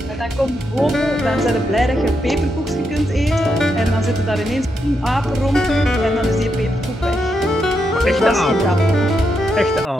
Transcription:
0.00 0.28 D2 medium
0.00 ride medium
0.28 0.46 C2 medium
0.28 hi-hat pedal medium
0.28 ride medium
0.47 muted upright bass stroke soft
0.47 ride soft
0.58 0.86 A1 medium
0.58 ride medium
0.77 0.88 D3 medium
0.77 0.88 G3 medium
0.77 0.88 C4 medium
0.77 0.88 F4 medium
0.77 ride soft
0.87 1.17 F1 medium
0.87 hi-hat pedal soft
0.87 ride medium
0.94 1.23 D4 medium
1.18 1.46 G1 medium
1.18 ride medium
1.22 1.38 C4 medium
1.36 1.76 A3 medium
1.36 1.76 D4 medium
1.36 1.75 E4 medium
1.36 1.76 F4 medium
1.36 snare soft
1.47 1.64 A1 medium
1.47 hi-hat pedal medium
1.47 ride medium
1.65 muted upright bass stroke soft
1.77 2.06 C2 medium
1.77 ride soft
1.96 2.06 E3 medium
1.96 2.07 A3 medium
1.96 2.07 D4 medium
1.96 2.07 G4 medium
2.07 2.36 D2 medium
2.07 hi-hat pedal soft
2.07 ride medium
2.25 2.36 E3 medium
2.25 2.36 A3 medium
2.25 2.36 D4 medium
2.25 2.37 G4 medium
2.36 2.65 E2 medium
2.36 ride medium
2.66 2.95 F2 medium
2.66 2.83 D3 medium
2.66 2.83 G3 medium
2.66 2.84 C4 soft
2.66 2.84 F4 medium
2.66 hi-hat pedal medium
2.66 ride medium
2.85 ride soft
2.96 3.26 G2 medium
2.96 snare soft
2.96 ride medium
3.15 kick soft
3.26 3.55 A2 medium
3.26 hi-hat pedal soft
3.26 ride medium
3.31 3.57 E4 loud
3.45 3.84 E3 medium
3.45 3.84 A3 medium
3.45 3.84 D4 medium
3.45 3.84 F#4 medium
3.45 ride soft
3.56 3.85 F#2 medium
3.56 ride medium
3.60 3.70 D4 medium
3.66 snare soft
3.76 snare soft
3.86 4.15 G2 medium
3.86 hi-hat pedal medium
3.86 ride medium
4.04 snare soft
4.04 ride soft
4.16 4.45 D2 medium
4.16 ride medium
4.35 snare soft
4.46 4.74 C#2 medium
4.46 snare soft
4.46 hi-hat pedal soft
4.46 ride medium
4.64 kick soft
4.64 ride soft
4.75 5.03 B1 medium
4.75 ride medium
5.04 5.33 A1 medium
5.04 hi-hat pedal medium
5.04 ride medium
5.24 5.34 E3 soft
5.24 5.34 A3 soft
5.24 5.34 D4 soft
5.24 5.35 F#4 medium
5.24 ride soft
5.34 5.63 G1 medium
5.34 ride medium
5.46 snare soft
5.55 5.70 F#4 medium
5.55 snare soft
5.64 5.92 F#1 medium
5.64 hi-hat pedal medium
5.64 ride medium
5.69 5.84 D4 medium
5.83 5.99 B3 medium
5.83 kick medium
5.93 6.22 G1 medium
5.93 ride medium
5.97 6.25 A3 medium
6.22 6.51 A1 medium
6.22 6.39 G3 medium
6.22 6.39 C#4 medium
6.22 6.39 F#4 soft
6.22 6.40 A4 medium
6.22 hi-hat pedal medium
6.22 ride medium
6.42 ride soft
6.52 6.81 B1 medium
6.52 ride medium
6.82 7.10 C#2 medium
6.82 hi-hat pedal medium
6.82 ride medium
7.01 7.18 F4 medium
7.01 kick soft
7.11 7.40 D2 medium
7.11 ride medium
7.16 7.35 F#4 medium
7.34 7.49 G4 medium
7.40 7.70 E2 medium
7.40 7.58 E3 medium
7.40 7.58 A3 medium
7.40 7.58 D4 medium
7.40 7.58 F#4 medium
7.40 hi-hat pedal medium
7.40 ride medium
7.47 7.62 A4 medium
7.60 7.78 F#4 medium
7.60 ride soft
7.70 7.99 F2 medium
7.70 ride medium
7.77 7.94 G4 medium
7.93 8.07 A#4 medium
8.00 8.28 D2 medium
8.00 hi-hat pedal medium
8.00 ride medium
8.05 8.21 C5 loud
8.18 8.29 G3 medium
8.18 8.29 C4 medium
8.18 8.29 F4 medium
8.18 8.36 A4 medium
8.18 8.30 A#4 medium
8.18 ride soft
8.29 8.58 E2 medium
8.29 ride medium
8.34 8.45 G4 medium
8.43 8.54 A4 medium
8.48 8.87 F3 medium
8.48 8.87 A#3 medium
8.48 8.87 E4 medium
8.48 8.88 A4 medium
8.53 8.65 G4 medium
8.59 8.88 G2 medium
8.59 hi-hat pedal medium
8.59 ride medium
8.63 8.79 F4 medium
8.78 8.95 E4 medium
8.78 ride soft
8.88 9.17 F2 medium
8.88 9.05 E3 medium
8.88 9.05 A3 medium
8.88 9.05 D4 medium
8.88 9.06 G4 medium
8.88 ride medium
8.93 9.09 D4 medium
9.07 9.24 E4 medium
9.07 snare soft
9.18 9.47 D2 medium
9.18 hi-hat pedal soft
9.18 ride medium
9.23 9.39 F4 medium
9.36 9.53 G4 medium
9.36 ride soft
9.47 9.75 E2 medium
9.47 ride medium
9.52 9.85 A4 loud
9.76 9.85 C2 medium
9.76 hi-hat pedal medium
9.76 ride medium

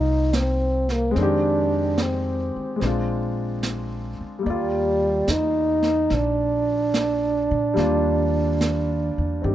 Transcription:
0.00 1.12 C2 medium
0.00 1.15 A#3 soft
0.00 1.14 C4 soft
0.00 0.38 D#4 medium
0.00 1.16 D#4 soft
0.00 1.16 F4 soft
0.33 0.94 C4 medium
0.33 snare soft
0.33 hi-hat pedal soft
0.89 1.19 A#3 medium
0.89 snare soft
1.11 2.75 G#3 medium
1.15 2.51 F2 medium
1.15 2.82 D#3 soft
1.15 2.79 C4 soft
1.15 2.05 D4 medium
1.15 brush sweep soft
1.15 snare soft
1.23 2.84 G4 medium
1.98 snare soft
1.98 hi-hat pedal soft
2.03 2.83 C4 medium
2.56 muted upright bass stroke soft
2.76 4.43 G#3 soft
2.76 4.45 C4 soft
2.81 4.16 A#1 medium
2.81 4.47 D4 soft
2.81 brush sweep soft
2.81 snare soft
2.87 4.49 F4 soft
3.63 snare soft
3.63 hi-hat pedal soft
4.21 muted upright bass stroke soft
4.39 7.72 G3 soft
4.39 7.74 A#3 soft
4.45 5.24 D#2 medium
4.45 5.32 G3 medium
4.45 7.77 D5 soft
4.45 brush sweep soft
4.50 7.77 F4 soft
5.28 6.07 E2 medium
5.28 6.15 D#4 medium
5.28 snare soft
5.28 hi-hat pedal medium
5.82 snare soft
6.10 7.46 A#1 medium
6.10 9.54 D4 medium
6.10 brush sweep soft
6.10 snare soft
6.94 snare soft
6.94 hi-hat pedal medium
7.51 7.75 A#2 medium
7.74 9.12 D#2 medium
7.74 9.54 G3 medium
7.74 9.54 A#3 soft
7.74 9.54 D4 soft
7.74 brush sweep soft
7.74 snare soft
7.79 9.54 F4 medium
8.61 snare soft
8.61 hi-hat pedal medium
9.18 9.42 E2 medium
9.42 9.54 G2 medium
9.42 9.54 D#3 soft
9.42 9.54 C4 soft
9.42 9.54 G4 soft
9.42 brush sweep soft

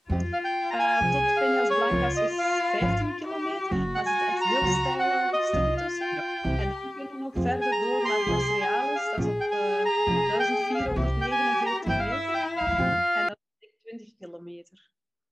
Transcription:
0.09 0.29 F2 medium
0.09 0.20 C3 medium
0.09 0.20 F3 medium
0.09 0.20 G#3 medium
0.09 0.20 C4 medium
0.09 0.97 F4 medium
0.09 0.20 G4 medium
0.33 0.38 F5 medium
0.45 0.70 G5 medium
0.71 0.78 A#5 medium
0.79 1.38 G#5 medium
1.01 1.20 C2 medium
1.01 1.10 C3 medium
1.01 1.11 F3 medium
1.01 1.11 G#3 medium
1.01 1.11 C4 medium
1.01 1.11 G4 medium
1.01 1.91 G#4 medium
1.37 1.68 F5 medium
1.70 2.12 C#5 medium
1.90 2.11 C#2 medium
1.90 2.00 C#3 medium
1.90 2.00 F3 medium
1.90 2.01 G#3 medium
1.90 2.01 C#4 medium
1.90 3.26 F4 medium
1.90 2.01 F4 medium
1.90 2.01 A#4 medium
2.17 2.26 D#5 medium
2.38 3.01 F5 medium
2.81 3.01 G#1 medium
2.81 2.90 C#3 medium
2.81 2.90 F3 medium
2.81 2.90 G#3 medium
2.81 2.91 C#4 medium
2.81 2.91 F4 medium
2.81 2.91 A#4 medium
3.27 3.73 G4 medium
3.71 3.91 F#1 medium
3.71 3.81 C#3 medium
3.71 3.81 F#3 medium
3.71 3.81 A#3 medium
3.71 3.81 C#4 medium
3.71 5.54 F#4 medium
3.71 3.81 F#4 medium
3.95 4.00 F#5 medium
4.06 4.38 G#5 medium
4.41 4.93 A#5 loud
4.62 4.81 C#2 medium
4.62 4.72 C#3 medium
4.62 4.72 F#3 medium
4.62 4.72 A#3 medium
4.62 4.72 C#4 medium
4.62 4.72 F#4 medium
4.99 5.30 F#5 medium
5.33 5.74 D#5 medium
5.53 5.72 C2 medium
5.53 5.62 C3 medium
5.53 5.63 F3 medium
5.53 5.63 G3 medium
5.53 5.63 C4 medium
5.53 6.45 F4 medium
5.53 5.63 F4 medium
5.77 5.87 F5 medium
6.01 6.65 G5 medium
6.44 6.64 C2 medium
6.44 6.54 C3 medium
6.44 6.54 E3 medium
6.44 6.54 G3 medium
6.44 6.54 C4 medium
6.44 6.54 E4 medium
6.44 7.11 G4 medium
7.35 7.55 F2 medium
7.35 7.45 C3 medium
7.35 7.45 F3 medium
7.35 7.45 G#3 medium
7.35 7.45 C4 medium
7.35 7.46 F4 medium
7.35 9.14 G#4 medium
7.61 7.71 G#5 medium
7.72 8.06 A#5 medium
8.05 8.64 C6 medium
8.27 8.46 C2 medium
8.27 8.37 C3 medium
8.27 8.36 F3 medium
8.27 8.37 G#3 medium
8.27 8.37 C4 medium
8.27 8.37 F4 medium
8.61 8.96 G#5 medium
8.96 9.16 F5 medium
9.17 9.37 A#1 medium
9.17 9.27 F3 medium
9.17 9.27 A#3 medium
9.17 9.27 C#4 medium
9.17 9.27 F4 medium
9.17 10.98 G#4 medium
9.41 9.46 G5 medium
9.51 9.83 G#5 medium
9.85 10.38 A#5 medium
10.07 10.26 F1 medium
10.07 10.17 F3 medium
10.07 10.17 A#3 medium
10.07 10.17 C#4 medium
10.07 10.17 F4 medium
10.40 10.72 G5 medium
10.75 10.85 F5 medium
10.80 10.85 A1 soft
10.85 10.90 A#1 medium
10.91 10.96 B1 medium
10.96 11.16 C2 medium
10.96 11.06 C3 medium
10.96 11.06 E3 medium
10.96 11.06 A#3 medium
10.96 11.06 C4 medium
10.96 11.07 E4 medium
10.96 11.85 G4 medium
11.21 11.26 G5 medium
11.32 11.63 G#5 medium
11.66 11.76 A#5 medium
11.86 12.06 G1 medium
11.86 11.96 C3 medium
11.86 11.96 E3 medium
11.86 11.97 A#3 medium
11.86 11.97 C4 medium
11.86 12.79 E4 medium
11.86 11.97 E4 medium
11.86 12.00 G5 medium
12.00 12.11 F5 medium
12.12 12.35 E5 medium
12.34 12.44 G5 medium
12.57 13.29 F5 medium
12.61 12.66 D2 soft
12.67 12.72 D#2 medium
12.72 12.78 E2 medium
12.78 12.98 F2 medium
12.78 12.87 C3 medium
12.78 12.88 F3 medium
12.78 12.88 G#3 medium
12.78 12.88 C4 medium
12.78 13.29 F4 medium
12.78 12.88 G4 medium

